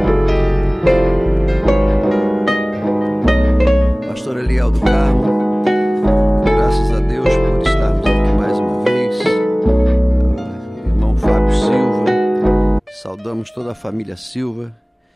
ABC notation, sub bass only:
X:1
M:4/4
L:1/8
Q:"Swing 16ths" 1/4=75
K:G#phr
V:1 name="Sub bass" clef=bass
F,,,2 =F,,, =G,,, ^G,,, z3 | B,,,2 z A,,, G,,, z2 =G,,, | F,,,2 =F,,, =G,,, ^G,,, z3 | B,,,2 z A,,, G,,, z2 =G,,, |]